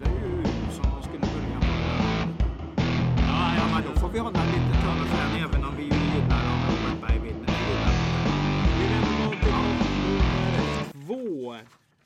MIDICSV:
0, 0, Header, 1, 6, 480
1, 0, Start_track
1, 0, Tempo, 389610
1, 74, Time_signature, 4, 2, 24, 8
1, 13449, End_track
2, 0, Start_track
2, 0, Title_t, "Distorted electric guitar"
2, 0, Program_c, 0, 30
2, 1989, Note_on_c, 0, 40, 98
2, 2001, Note_on_c, 0, 47, 92
2, 2016, Note_on_c, 0, 52, 92
2, 2466, Note_off_c, 0, 40, 0
2, 2472, Note_off_c, 0, 47, 0
2, 2473, Note_off_c, 0, 52, 0
2, 2478, Note_on_c, 0, 45, 92
2, 2488, Note_on_c, 0, 52, 87
2, 2493, Note_on_c, 0, 57, 103
2, 2711, Note_off_c, 0, 45, 0
2, 2716, Note_off_c, 0, 52, 0
2, 2719, Note_off_c, 0, 57, 0
2, 3437, Note_on_c, 0, 40, 89
2, 3447, Note_on_c, 0, 52, 99
2, 3453, Note_on_c, 0, 47, 93
2, 3654, Note_off_c, 0, 40, 0
2, 3668, Note_on_c, 0, 40, 61
2, 3671, Note_off_c, 0, 47, 0
2, 3676, Note_off_c, 0, 52, 0
2, 3686, Note_on_c, 0, 47, 64
2, 3866, Note_off_c, 0, 40, 0
2, 3875, Note_off_c, 0, 47, 0
2, 3907, Note_on_c, 0, 40, 81
2, 3907, Note_on_c, 0, 47, 99
2, 3915, Note_on_c, 0, 52, 103
2, 4369, Note_off_c, 0, 52, 0
2, 4373, Note_off_c, 0, 47, 0
2, 4378, Note_on_c, 0, 45, 72
2, 4384, Note_on_c, 0, 52, 83
2, 4385, Note_on_c, 0, 57, 98
2, 4386, Note_off_c, 0, 40, 0
2, 4622, Note_off_c, 0, 45, 0
2, 4625, Note_off_c, 0, 52, 0
2, 4625, Note_off_c, 0, 57, 0
2, 5354, Note_on_c, 0, 40, 86
2, 5365, Note_on_c, 0, 47, 88
2, 5369, Note_on_c, 0, 52, 99
2, 5572, Note_off_c, 0, 40, 0
2, 5580, Note_off_c, 0, 47, 0
2, 5587, Note_on_c, 0, 40, 58
2, 5595, Note_on_c, 0, 47, 68
2, 5598, Note_off_c, 0, 52, 0
2, 5786, Note_off_c, 0, 40, 0
2, 5790, Note_off_c, 0, 47, 0
2, 5830, Note_on_c, 0, 40, 94
2, 5833, Note_on_c, 0, 47, 98
2, 5846, Note_on_c, 0, 52, 104
2, 6295, Note_off_c, 0, 52, 0
2, 6301, Note_off_c, 0, 47, 0
2, 6306, Note_on_c, 0, 45, 90
2, 6309, Note_off_c, 0, 40, 0
2, 6310, Note_on_c, 0, 52, 90
2, 6328, Note_on_c, 0, 57, 98
2, 6546, Note_off_c, 0, 45, 0
2, 6549, Note_off_c, 0, 52, 0
2, 6558, Note_off_c, 0, 57, 0
2, 7284, Note_on_c, 0, 40, 89
2, 7291, Note_on_c, 0, 47, 110
2, 7293, Note_on_c, 0, 52, 109
2, 7500, Note_off_c, 0, 40, 0
2, 7501, Note_off_c, 0, 47, 0
2, 7514, Note_on_c, 0, 40, 61
2, 7516, Note_on_c, 0, 47, 61
2, 7520, Note_off_c, 0, 52, 0
2, 7710, Note_off_c, 0, 40, 0
2, 7711, Note_off_c, 0, 47, 0
2, 7764, Note_on_c, 0, 40, 95
2, 7768, Note_on_c, 0, 47, 98
2, 7790, Note_on_c, 0, 52, 102
2, 8236, Note_off_c, 0, 40, 0
2, 8238, Note_off_c, 0, 47, 0
2, 8243, Note_off_c, 0, 52, 0
2, 8255, Note_on_c, 0, 45, 84
2, 8258, Note_on_c, 0, 52, 103
2, 8266, Note_on_c, 0, 57, 86
2, 8481, Note_off_c, 0, 45, 0
2, 8483, Note_off_c, 0, 52, 0
2, 8487, Note_off_c, 0, 57, 0
2, 9211, Note_on_c, 0, 45, 100
2, 9223, Note_on_c, 0, 52, 108
2, 9231, Note_on_c, 0, 57, 100
2, 9674, Note_off_c, 0, 45, 0
2, 9679, Note_off_c, 0, 52, 0
2, 9679, Note_on_c, 0, 40, 94
2, 9679, Note_on_c, 0, 47, 96
2, 9688, Note_off_c, 0, 57, 0
2, 9694, Note_on_c, 0, 52, 97
2, 10152, Note_off_c, 0, 40, 0
2, 10152, Note_off_c, 0, 47, 0
2, 10159, Note_off_c, 0, 52, 0
2, 10186, Note_on_c, 0, 43, 82
2, 10194, Note_on_c, 0, 50, 100
2, 10202, Note_on_c, 0, 55, 96
2, 10645, Note_off_c, 0, 43, 0
2, 10649, Note_off_c, 0, 50, 0
2, 10653, Note_off_c, 0, 55, 0
2, 10660, Note_on_c, 0, 40, 109
2, 10667, Note_on_c, 0, 47, 108
2, 10678, Note_on_c, 0, 52, 104
2, 11121, Note_off_c, 0, 40, 0
2, 11125, Note_off_c, 0, 47, 0
2, 11130, Note_off_c, 0, 52, 0
2, 11145, Note_on_c, 0, 50, 97
2, 11152, Note_on_c, 0, 57, 102
2, 11156, Note_on_c, 0, 62, 116
2, 11363, Note_off_c, 0, 50, 0
2, 11367, Note_off_c, 0, 57, 0
2, 11369, Note_off_c, 0, 62, 0
2, 11631, Note_on_c, 0, 40, 102
2, 11634, Note_on_c, 0, 47, 104
2, 11650, Note_on_c, 0, 52, 108
2, 12085, Note_off_c, 0, 40, 0
2, 12087, Note_off_c, 0, 47, 0
2, 12094, Note_on_c, 0, 43, 87
2, 12095, Note_off_c, 0, 52, 0
2, 12102, Note_on_c, 0, 50, 88
2, 12110, Note_on_c, 0, 55, 97
2, 12556, Note_off_c, 0, 43, 0
2, 12560, Note_off_c, 0, 50, 0
2, 12564, Note_off_c, 0, 55, 0
2, 12577, Note_on_c, 0, 40, 88
2, 12584, Note_on_c, 0, 47, 109
2, 12594, Note_on_c, 0, 52, 96
2, 13037, Note_off_c, 0, 40, 0
2, 13040, Note_off_c, 0, 47, 0
2, 13045, Note_off_c, 0, 52, 0
2, 13046, Note_on_c, 0, 50, 102
2, 13050, Note_on_c, 0, 57, 120
2, 13063, Note_on_c, 0, 62, 105
2, 13271, Note_off_c, 0, 50, 0
2, 13274, Note_off_c, 0, 57, 0
2, 13280, Note_off_c, 0, 62, 0
2, 13449, End_track
3, 0, Start_track
3, 0, Title_t, "Fingered electric bass"
3, 0, Program_c, 1, 33
3, 60, Note_on_c, 1, 28, 89
3, 514, Note_off_c, 1, 28, 0
3, 551, Note_on_c, 1, 33, 90
3, 776, Note_off_c, 1, 33, 0
3, 1513, Note_on_c, 1, 33, 80
3, 1962, Note_off_c, 1, 33, 0
3, 1994, Note_on_c, 1, 28, 96
3, 2442, Note_off_c, 1, 28, 0
3, 2493, Note_on_c, 1, 33, 86
3, 2709, Note_off_c, 1, 33, 0
3, 3442, Note_on_c, 1, 28, 77
3, 3664, Note_off_c, 1, 28, 0
3, 3691, Note_on_c, 1, 28, 74
3, 3909, Note_off_c, 1, 28, 0
3, 3921, Note_on_c, 1, 28, 83
3, 4367, Note_off_c, 1, 28, 0
3, 4427, Note_on_c, 1, 33, 89
3, 4638, Note_off_c, 1, 33, 0
3, 5368, Note_on_c, 1, 28, 76
3, 5588, Note_off_c, 1, 28, 0
3, 5601, Note_on_c, 1, 28, 84
3, 5824, Note_off_c, 1, 28, 0
3, 5834, Note_on_c, 1, 28, 94
3, 6284, Note_off_c, 1, 28, 0
3, 6327, Note_on_c, 1, 33, 91
3, 6548, Note_off_c, 1, 33, 0
3, 7275, Note_on_c, 1, 28, 83
3, 7501, Note_off_c, 1, 28, 0
3, 7523, Note_on_c, 1, 28, 82
3, 7746, Note_off_c, 1, 28, 0
3, 7767, Note_on_c, 1, 28, 92
3, 8211, Note_off_c, 1, 28, 0
3, 8245, Note_on_c, 1, 33, 93
3, 8467, Note_off_c, 1, 33, 0
3, 9209, Note_on_c, 1, 33, 88
3, 9652, Note_off_c, 1, 33, 0
3, 9694, Note_on_c, 1, 28, 94
3, 10134, Note_off_c, 1, 28, 0
3, 10174, Note_on_c, 1, 31, 91
3, 10613, Note_off_c, 1, 31, 0
3, 10648, Note_on_c, 1, 28, 98
3, 11089, Note_off_c, 1, 28, 0
3, 11137, Note_on_c, 1, 38, 91
3, 11351, Note_off_c, 1, 38, 0
3, 11610, Note_on_c, 1, 28, 99
3, 12049, Note_off_c, 1, 28, 0
3, 12075, Note_on_c, 1, 31, 93
3, 12520, Note_off_c, 1, 31, 0
3, 12565, Note_on_c, 1, 28, 96
3, 13005, Note_off_c, 1, 28, 0
3, 13031, Note_on_c, 1, 38, 94
3, 13254, Note_off_c, 1, 38, 0
3, 13449, End_track
4, 0, Start_track
4, 0, Title_t, "Muted distorted electric guitar strokes"
4, 11386, Note_on_c, 9, 29, 59
4, 11509, Note_off_c, 9, 29, 0
4, 13291, Note_on_c, 9, 29, 64
4, 13414, Note_off_c, 9, 29, 0
4, 13449, End_track
5, 0, Start_track
5, 0, Title_t, "Muted fingered electric bass strokes"
5, 11370, Note_on_c, 9, 29, 41
5, 11493, Note_off_c, 9, 29, 0
5, 13270, Note_on_c, 9, 29, 46
5, 13393, Note_off_c, 9, 29, 0
5, 13449, End_track
6, 0, Start_track
6, 0, Title_t, "Drums"
6, 63, Note_on_c, 9, 43, 88
6, 66, Note_on_c, 9, 36, 108
6, 187, Note_off_c, 9, 43, 0
6, 189, Note_off_c, 9, 36, 0
6, 316, Note_on_c, 9, 43, 59
6, 439, Note_off_c, 9, 43, 0
6, 552, Note_on_c, 9, 38, 109
6, 554, Note_on_c, 9, 43, 79
6, 676, Note_off_c, 9, 38, 0
6, 677, Note_off_c, 9, 43, 0
6, 793, Note_on_c, 9, 43, 68
6, 916, Note_off_c, 9, 43, 0
6, 1032, Note_on_c, 9, 36, 105
6, 1033, Note_on_c, 9, 43, 90
6, 1155, Note_off_c, 9, 36, 0
6, 1156, Note_off_c, 9, 43, 0
6, 1276, Note_on_c, 9, 43, 67
6, 1399, Note_off_c, 9, 43, 0
6, 1513, Note_on_c, 9, 38, 104
6, 1514, Note_on_c, 9, 43, 79
6, 1636, Note_off_c, 9, 38, 0
6, 1637, Note_off_c, 9, 43, 0
6, 1758, Note_on_c, 9, 43, 56
6, 1881, Note_off_c, 9, 43, 0
6, 2000, Note_on_c, 9, 36, 104
6, 2000, Note_on_c, 9, 43, 85
6, 2123, Note_off_c, 9, 36, 0
6, 2123, Note_off_c, 9, 43, 0
6, 2239, Note_on_c, 9, 43, 57
6, 2362, Note_off_c, 9, 43, 0
6, 2462, Note_on_c, 9, 38, 105
6, 2463, Note_on_c, 9, 43, 76
6, 2585, Note_off_c, 9, 38, 0
6, 2586, Note_off_c, 9, 43, 0
6, 2712, Note_on_c, 9, 43, 58
6, 2835, Note_off_c, 9, 43, 0
6, 2956, Note_on_c, 9, 43, 82
6, 2957, Note_on_c, 9, 36, 100
6, 3079, Note_off_c, 9, 43, 0
6, 3080, Note_off_c, 9, 36, 0
6, 3191, Note_on_c, 9, 43, 59
6, 3314, Note_off_c, 9, 43, 0
6, 3422, Note_on_c, 9, 38, 102
6, 3424, Note_on_c, 9, 43, 73
6, 3546, Note_off_c, 9, 38, 0
6, 3547, Note_off_c, 9, 43, 0
6, 3674, Note_on_c, 9, 43, 64
6, 3797, Note_off_c, 9, 43, 0
6, 3913, Note_on_c, 9, 43, 90
6, 3920, Note_on_c, 9, 36, 115
6, 4036, Note_off_c, 9, 43, 0
6, 4043, Note_off_c, 9, 36, 0
6, 4152, Note_on_c, 9, 43, 57
6, 4275, Note_off_c, 9, 43, 0
6, 4407, Note_on_c, 9, 38, 102
6, 4408, Note_on_c, 9, 43, 81
6, 4530, Note_off_c, 9, 38, 0
6, 4531, Note_off_c, 9, 43, 0
6, 4645, Note_on_c, 9, 43, 64
6, 4768, Note_off_c, 9, 43, 0
6, 4882, Note_on_c, 9, 36, 113
6, 4886, Note_on_c, 9, 43, 88
6, 5005, Note_off_c, 9, 36, 0
6, 5009, Note_off_c, 9, 43, 0
6, 5128, Note_on_c, 9, 43, 70
6, 5251, Note_off_c, 9, 43, 0
6, 5360, Note_on_c, 9, 38, 112
6, 5361, Note_on_c, 9, 43, 83
6, 5483, Note_off_c, 9, 38, 0
6, 5484, Note_off_c, 9, 43, 0
6, 5607, Note_on_c, 9, 43, 64
6, 5730, Note_off_c, 9, 43, 0
6, 5841, Note_on_c, 9, 36, 108
6, 5843, Note_on_c, 9, 43, 92
6, 5964, Note_off_c, 9, 36, 0
6, 5967, Note_off_c, 9, 43, 0
6, 6087, Note_on_c, 9, 43, 59
6, 6210, Note_off_c, 9, 43, 0
6, 6324, Note_on_c, 9, 38, 109
6, 6326, Note_on_c, 9, 43, 73
6, 6448, Note_off_c, 9, 38, 0
6, 6449, Note_off_c, 9, 43, 0
6, 6579, Note_on_c, 9, 43, 55
6, 6702, Note_off_c, 9, 43, 0
6, 6809, Note_on_c, 9, 36, 109
6, 6821, Note_on_c, 9, 43, 81
6, 6932, Note_off_c, 9, 36, 0
6, 6944, Note_off_c, 9, 43, 0
6, 7048, Note_on_c, 9, 43, 66
6, 7172, Note_off_c, 9, 43, 0
6, 7283, Note_on_c, 9, 38, 108
6, 7284, Note_on_c, 9, 43, 78
6, 7406, Note_off_c, 9, 38, 0
6, 7408, Note_off_c, 9, 43, 0
6, 7529, Note_on_c, 9, 43, 60
6, 7652, Note_off_c, 9, 43, 0
6, 7768, Note_on_c, 9, 36, 106
6, 7768, Note_on_c, 9, 43, 85
6, 7891, Note_off_c, 9, 36, 0
6, 7891, Note_off_c, 9, 43, 0
6, 8001, Note_on_c, 9, 43, 56
6, 8124, Note_off_c, 9, 43, 0
6, 8242, Note_on_c, 9, 38, 112
6, 8243, Note_on_c, 9, 43, 78
6, 8365, Note_off_c, 9, 38, 0
6, 8367, Note_off_c, 9, 43, 0
6, 8489, Note_on_c, 9, 43, 67
6, 8612, Note_off_c, 9, 43, 0
6, 8735, Note_on_c, 9, 36, 111
6, 8740, Note_on_c, 9, 43, 90
6, 8858, Note_off_c, 9, 36, 0
6, 8863, Note_off_c, 9, 43, 0
6, 8979, Note_on_c, 9, 43, 68
6, 9102, Note_off_c, 9, 43, 0
6, 9220, Note_on_c, 9, 38, 112
6, 9221, Note_on_c, 9, 43, 86
6, 9343, Note_off_c, 9, 38, 0
6, 9344, Note_off_c, 9, 43, 0
6, 9457, Note_on_c, 9, 43, 70
6, 9581, Note_off_c, 9, 43, 0
6, 9695, Note_on_c, 9, 49, 119
6, 9697, Note_on_c, 9, 36, 111
6, 9819, Note_off_c, 9, 49, 0
6, 9821, Note_off_c, 9, 36, 0
6, 10171, Note_on_c, 9, 38, 106
6, 10172, Note_on_c, 9, 46, 59
6, 10294, Note_off_c, 9, 38, 0
6, 10295, Note_off_c, 9, 46, 0
6, 10654, Note_on_c, 9, 46, 62
6, 10656, Note_on_c, 9, 36, 115
6, 10778, Note_off_c, 9, 46, 0
6, 10779, Note_off_c, 9, 36, 0
6, 11124, Note_on_c, 9, 38, 113
6, 11125, Note_on_c, 9, 46, 60
6, 11247, Note_off_c, 9, 38, 0
6, 11249, Note_off_c, 9, 46, 0
6, 11610, Note_on_c, 9, 36, 117
6, 11619, Note_on_c, 9, 46, 66
6, 11734, Note_off_c, 9, 36, 0
6, 11742, Note_off_c, 9, 46, 0
6, 12084, Note_on_c, 9, 38, 124
6, 12085, Note_on_c, 9, 46, 68
6, 12207, Note_off_c, 9, 38, 0
6, 12209, Note_off_c, 9, 46, 0
6, 12564, Note_on_c, 9, 36, 113
6, 12571, Note_on_c, 9, 46, 72
6, 12687, Note_off_c, 9, 36, 0
6, 12694, Note_off_c, 9, 46, 0
6, 13038, Note_on_c, 9, 38, 111
6, 13039, Note_on_c, 9, 46, 62
6, 13161, Note_off_c, 9, 38, 0
6, 13163, Note_off_c, 9, 46, 0
6, 13449, End_track
0, 0, End_of_file